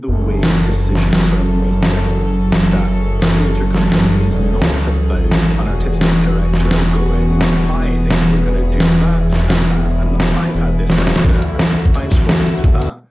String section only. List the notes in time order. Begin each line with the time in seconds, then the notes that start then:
0.08 F#3 C#4 G#4 A4
5.66 E3 B3 F#4
8.45 E4
11.24 D3 A3 F#4